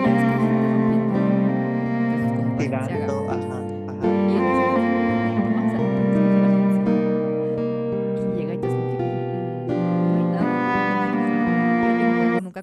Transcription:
0.00 2.61 G3 medium
0.04 2.93 C3 medium
0.04 0.41 A#3 medium
0.04 1.15 G4 soft
0.40 1.11 A3 medium
0.40 1.13 D#4 soft
1.12 1.50 G3 medium
1.12 1.85 C4 soft
1.12 2.90 D#4 soft
1.12 2.94 G4 soft
1.48 2.57 A#3 medium
1.86 2.89 C4 soft
2.22 2.57 A#2 medium
2.58 2.93 A2 soft
2.94 5.08 G2 medium
2.94 4.02 A4 soft
3.31 4.02 F4 soft
4.03 4.40 G3 medium
4.03 4.73 A#3 soft
4.03 5.77 F4 soft
4.03 5.77 A4 soft
4.38 4.77 C4 medium
4.76 5.40 A#3 medium
5.09 5.43 A2 medium
5.39 5.47 G3 soft
5.44 5.79 A#2 soft
5.44 5.84 A3 medium
5.78 8.62 C3 medium
5.78 6.86 A#4 soft
5.82 7.23 G3 medium
6.15 6.85 D#4 medium
6.86 7.56 A#3 soft
6.86 8.59 D#4 soft
6.86 8.59 A#4 soft
7.58 8.63 A#3 soft
7.92 8.59 G3 medium
8.63 11.41 B2 medium
8.63 9.69 G4 soft
8.99 9.70 F4 medium
9.69 10.43 F3 medium
9.69 10.39 D4 soft
9.69 12.39 F4 soft
9.69 11.46 G4 medium
10.41 11.14 B3 medium
10.41 11.42 D4 soft
10.75 11.41 G3 medium
11.13 12.39 A#3 medium
11.47 12.39 F3 medium
11.47 11.82 A#4 soft
11.83 12.39 A#4 medium

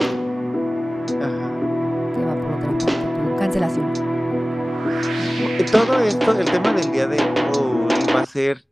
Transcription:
0.00 8.25 B2 medium
0.00 8.25 E3 medium
0.00 1.20 A3 medium
0.00 1.08 B3 medium
0.00 8.25 D4 medium
0.00 0.86 F#4 medium
0.00 5.91 F#4 medium
0.00 5.95 F#4 medium
0.54 0.71 E4 medium
0.75 7.34 E4 medium
1.08 1.25 B3 medium
1.08 7.32 B3 medium
1.08 open hi-hat soft
1.62 1.79 E4 medium
2.16 2.33 B3 medium
2.69 2.87 E4 medium
2.80 open hi-hat medium
2.88 snare medium
3.24 3.41 B3 medium
3.77 3.95 E4 medium
3.95 open hi-hat soft
4.31 4.48 B3 medium
4.49 noise sweep medium
4.85 5.02 E4 medium
5.03 open hi-hat soft
5.39 5.56 B3 medium
5.67 open hi-hat medium
5.75 snare medium
5.92 8.25 F#4 medium
5.92 snare soft
5.92 riser medium
6.10 6.28 B3 medium
6.10 closed hi-hat medium
6.21 snare soft
6.37 8.25 A3 medium
6.37 8.25 F#4 medium
6.46 snare soft
6.46 closed hi-hat medium
6.64 6.82 E4 medium
6.64 snare medium
6.82 closed hi-hat medium
7.18 7.36 B3 medium
7.18 snare medium
7.18 closed hi-hat medium
7.36 snare medium
7.54 closed hi-hat medium
7.72 7.90 E4 medium
7.90 snare medium
7.90 closed hi-hat medium
7.95 closed hi-hat medium
8.01 closed hi-hat soft
8.04 snare medium
8.04 closed hi-hat soft

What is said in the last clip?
que no. ajá. Que va por otra parte, tu cancelación. Todo esto, el tema del día de hoy va a ser